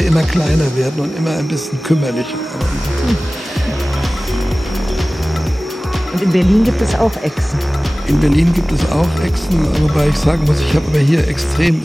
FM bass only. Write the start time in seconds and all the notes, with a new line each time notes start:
2.61 D#1
2.85 C#2
3.69 C#2
4.04 D#1
4.27 F#1
4.65 D#1
4.99 D#2
6.42 D#1
6.65 C#2
7.50 C#2
7.85 D#1
8.08 F#1
8.46 D#1
8.80 D#2
9.27 F#1
9.51 D#1
9.88 D#2
9.99 D#1
10.23 D#1
10.46 C#2
11.31 C#2